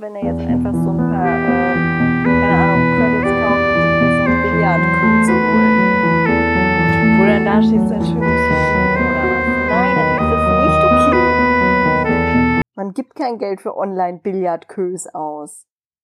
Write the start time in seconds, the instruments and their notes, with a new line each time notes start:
0.22 grand piano E2
0.49 grand piano B2
0.74 grand piano E3
0.99 grand piano B3
1.24 oboe G4, grand piano G4
1.48 grand piano B3
1.75 grand piano E3
2.00 grand piano B2
2.25 grand piano E2, oboe B4
2.50 grand piano E3
2.75 grand piano B2
2.98 grand piano B3
3.23 grand piano G4, oboe D5
3.49 grand piano B3
3.75 grand piano E3
4.00 grand piano B2
4.27 grand piano E2, oboe C5
4.53 grand piano E3
4.78 grand piano F#3
5.03 grand piano A3
5.27 grand piano F#4, oboe B4
5.52 grand piano A3
5.78 grand piano F#3
6.03 grand piano E3
6.26 grand piano E2, oboe A4
6.55 grand piano F#3
6.77 grand piano E3
7.02 grand piano A3
7.26 grand piano F#4
7.52 grand piano A3
7.75 grand piano F#3
8.00 grand piano E3
8.21 oboe B4
8.26 grand piano D#2
8.50 grand piano D#3
8.75 grand piano F#3
8.96 grand piano B3, oboe C5
9.23 grand piano F#4
9.47 grand piano B3
9.69 grand piano F#3, oboe B4
9.96 grand piano D#3
10.18 grand piano D#2, oboe D#5
10.46 grand piano F#3
10.68 grand piano D#3
10.91 grand piano B3
11.12 grand piano F#4, oboe B4
11.38 grand piano B3
11.61 grand piano F#3
11.85 grand piano D#3
12.05 oboe A4
12.09 grand piano E2
12.34 grand piano B2
12.57 grand piano E3